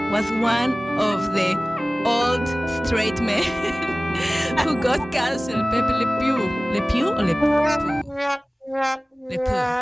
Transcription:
0.00 0.38 E2 medium
0.00 1.34 E3 soft
0.00 0.18 G3 soft
0.00 0.88 D4 soft
0.00 0.46 A4 medium
0.18 0.57 G3 soft
0.44 0.81 B2 soft
0.44 1.13 D5 medium
0.66 1.02 G3 soft
0.88 1.24 D4 soft
1.12 1.47 G3 soft
1.12 1.79 E5 medium
1.34 1.69 E3 soft
1.56 1.90 G3 soft
1.78 2.12 D4 soft
1.78 2.22 C5 medium
1.99 2.20 G3 soft
2.20 3.81 E2 soft
2.20 3.02 B4 medium
2.41 2.74 C4 soft
2.63 2.95 E4 soft
2.83 3.15 C4 medium
3.03 3.36 F#3 medium
3.03 5.21 G4 medium
3.26 3.57 C4 soft
3.46 3.78 E4 soft
3.68 4.00 C4 soft
3.87 5.49 E2 soft
4.09 4.41 F#3 soft
4.30 4.61 E4 medium
4.51 4.82 C4 soft
4.70 5.02 F#3 medium
4.91 5.24 C4 soft
5.13 5.46 E4 soft
5.34 5.54 C4 soft
5.54 7.18 A2 medium
5.54 6.38 E5 medium
5.76 6.09 C4 soft
5.97 6.29 E4 medium
6.17 6.50 C4 soft
6.37 6.71 F#3 medium
6.37 6.80 C5 medium
6.57 6.91 C4 soft
6.78 7.12 E4 soft
6.78 6.99 D5 medium
7.00 7.21 C4 soft
7.00 7.21 E5 medium
7.20 8.02 D2 medium
7.20 7.67 D5 medium
7.41 7.76 D4 soft
7.64 7.99 E4 soft
7.64 7.91 E5 medium
7.85 8.02 D4 soft
7.89 8.02 G5 medium

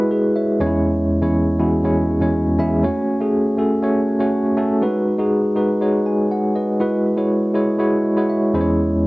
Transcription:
0.00 0.60 G#3 medium
0.00 0.62 E4 medium
0.00 0.62 F#4 medium
0.00 0.11 B4 medium
0.11 0.35 G#4 medium
0.11 0.34 B4 medium
0.36 0.60 C#5 medium
0.36 0.83 E5 medium
0.60 1.18 E2 medium
0.60 1.19 G#3 medium
0.60 1.19 C#4 medium
0.60 0.66 D#4 medium
0.60 1.19 C#5 loud
0.67 1.21 E4 medium
1.22 1.57 E2 medium
1.22 1.57 G#3 medium
1.22 1.57 C#4 medium
1.22 1.57 E4 medium
1.22 1.58 C#5 medium
1.59 1.83 E2 medium
1.59 1.83 G#3 medium
1.59 1.83 C#4 medium
1.59 1.83 E4 medium
1.59 1.83 F#4 medium
1.84 2.19 E2 medium
1.84 2.19 G#3 medium
1.84 2.19 C#4 medium
1.84 2.20 E4 medium
1.84 2.20 C#5 medium
2.21 2.56 E2 medium
2.21 2.56 G#3 medium
2.21 2.56 C#4 medium
2.21 2.57 E4 medium
2.21 2.57 C#5 medium
2.58 2.82 E2 medium
2.58 2.82 G#3 medium
2.58 2.82 C#4 medium
2.58 2.82 E4 medium
2.58 2.82 E5 loud
2.83 3.18 A3 medium
2.83 3.18 C#4 medium
2.83 3.19 F#4 medium
2.83 3.19 C#5 medium
3.20 3.55 A3 medium
3.20 3.56 C#4 medium
3.20 3.56 F#4 medium
3.20 3.56 G#4 medium
3.58 3.81 A3 medium
3.58 3.81 C#4 medium
3.58 3.81 F#4 medium
3.58 3.82 A4 medium
3.82 4.17 A3 medium
3.82 4.18 C#4 medium
3.82 4.18 F#4 medium
3.82 4.18 C#5 loud
4.19 4.55 A3 medium
4.19 4.55 C#4 medium
4.19 4.55 F#4 medium
4.19 4.55 C#5 medium
4.57 4.80 A3 medium
4.57 4.80 C#4 medium
4.57 4.81 F#4 medium
4.57 4.81 A4 loud
4.81 5.17 G#3 medium
4.81 5.17 D#4 medium
4.81 5.17 F#4 medium
4.81 5.17 B4 loud
5.18 5.54 G#3 medium
5.18 5.54 D#4 medium
5.18 5.54 F#4 medium
5.18 5.54 G#4 medium
5.56 5.79 G#3 medium
5.56 5.79 D#4 medium
5.56 5.80 F#4 medium
5.56 5.80 B4 medium
5.81 6.16 G#3 medium
5.81 6.16 D#4 medium
5.81 6.16 F#4 medium
5.81 6.06 C#5 medium
6.06 6.29 G#5 medium
6.31 6.54 D#5 medium
6.31 6.55 F#5 medium
6.55 6.80 B4 medium
6.55 7.03 D#5 medium
6.80 7.15 G#3 medium
6.80 7.15 E4 medium
6.80 7.15 F#4 medium
6.80 7.16 B4 medium
7.17 7.52 G#3 medium
7.17 7.52 E4 medium
7.17 7.52 F#4 medium
7.17 7.53 C#5 medium
7.54 7.78 G#3 medium
7.54 7.78 E4 medium
7.54 7.78 F#4 medium
7.54 7.78 C#5 medium
7.79 8.14 G#3 medium
7.79 8.14 E4 medium
7.79 8.14 F#4 medium
7.79 8.15 C#5 medium
8.16 8.51 G#3 medium
8.16 8.52 E4 medium
8.16 8.52 F#4 medium
8.16 8.52 C#5 medium
8.29 8.75 E5 medium
8.54 9.06 E2 medium
8.54 9.06 G#3 medium
8.54 9.06 C#4 medium
8.54 9.06 E4 medium
8.54 8.60 C5 medium
8.61 9.06 C#5 loud

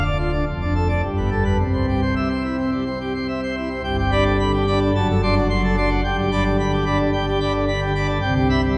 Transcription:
0.00 0.43 D1 medium
0.00 0.43 D2 medium
0.05 0.17 D5 medium
0.18 0.31 F4 medium
0.32 0.45 D4 medium
0.47 1.01 F1 medium
0.47 1.01 F2 medium
0.61 0.74 D4 medium
0.75 0.88 A4 medium
0.89 1.01 D5 medium
1.03 1.58 G1 medium
1.03 1.58 G2 medium
1.17 1.30 B3 medium
1.30 1.43 A4 medium
1.45 1.57 B4 medium
1.59 3.80 C2 medium
1.59 3.80 C3 medium
1.73 1.86 C4 medium
1.88 2.01 G4 medium
2.02 2.14 C5 medium
2.16 2.29 E5 medium
2.30 2.42 C5 medium
2.44 2.56 E4 medium
2.58 2.70 C4 soft
2.72 2.84 G3 medium
2.86 2.99 C4 medium
3.01 3.13 G4 medium
3.14 3.27 C5 medium
3.28 3.41 E5 medium
3.43 3.55 C5 medium
3.57 3.69 E4 medium
3.71 3.82 C4 medium
3.84 4.91 G1 medium
3.84 4.91 G2 medium
3.84 3.97 G5 medium
3.98 4.11 G4 medium
4.12 4.37 D4 medium
4.12 4.24 D5 medium
4.12 4.24 B5 medium
4.26 4.37 D3 medium
4.39 4.64 D3 medium
4.39 4.52 B5 medium
4.53 4.66 G4 medium
4.67 4.91 D4 medium
4.67 4.79 D5 medium
4.67 4.79 B5 medium
4.82 4.93 D3 medium
4.95 6.01 F#1 medium
4.95 6.01 F#2 medium
4.95 5.07 A5 medium
5.09 5.21 A4 medium
5.23 5.47 D4 medium
5.23 5.34 D5 medium
5.23 5.34 C6 medium
5.36 5.48 F#3 medium
5.50 5.74 F#3 medium
5.50 5.62 C6 medium
5.64 5.76 A4 medium
5.77 6.00 D4 medium
5.77 5.89 D5 medium
5.77 5.89 C6 medium
5.91 6.02 F#3 medium
6.04 8.18 G1 medium
6.04 8.18 G2 medium
6.04 6.17 G5 medium
6.19 6.31 G4 medium
6.32 6.56 D4 medium
6.32 6.43 D5 medium
6.32 6.43 B5 medium
6.46 6.58 D3 medium
6.59 6.84 D3 medium
6.59 6.72 B5 medium
6.72 6.85 G4 medium
6.86 7.11 D4 medium
6.86 6.98 D5 medium
6.86 6.98 B5 medium
6.99 7.11 D3 medium
7.13 7.38 D3 medium
7.13 7.25 G5 medium
7.26 7.39 G4 medium
7.41 7.65 D4 medium
7.41 7.52 D5 medium
7.41 7.52 B5 medium
7.55 7.66 D3 medium
7.68 7.92 D3 medium
7.68 7.80 B5 medium
7.81 7.93 G4 medium
7.95 8.18 D4 medium
7.95 8.07 D5 medium
7.95 8.07 B5 medium
8.09 8.20 D3 medium
8.22 8.77 C2 medium
8.22 8.77 C3 medium
8.22 8.34 G5 medium
8.35 8.48 G4 medium
8.50 8.61 E5 medium
8.50 8.61 B5 loud
8.64 8.75 G3 medium

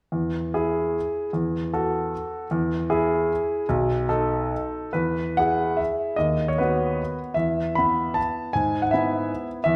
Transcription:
0.12 0.53 E2 soft
0.54 1.30 E4 soft
0.54 1.30 G#4 soft
1.33 1.71 E2 soft
1.74 2.47 F#4 soft
1.74 2.47 A4 soft
2.51 2.89 E2 soft
2.90 3.66 E4 soft
2.90 3.65 G#4 medium
3.69 4.08 B1 medium
4.09 4.90 D#4 soft
4.09 4.90 A4 medium
4.93 5.36 E2 soft
4.93 5.37 B4 soft
5.37 6.16 E4 soft
5.37 6.16 G#4 soft
5.37 5.80 F#5 medium
5.77 6.17 E5 soft
6.16 6.58 D#2 soft
6.16 6.48 D#5 medium
6.48 6.59 C#5 soft
6.58 7.34 B3 soft
6.58 7.34 F#4 soft
6.58 7.18 B4 soft
7.34 7.75 E2 soft
7.34 7.76 E5 medium
7.75 8.52 B3 soft
7.75 8.52 E4 soft
7.75 8.16 B5 medium
8.14 8.54 A5 medium
8.53 8.92 G#2 soft
8.53 8.82 G#5 medium
8.82 8.92 F#5 medium
8.91 9.62 B3 soft
8.91 9.62 E4 soft
8.91 9.47 E5 medium
9.64 9.76 E2 soft
9.64 9.76 E5 medium

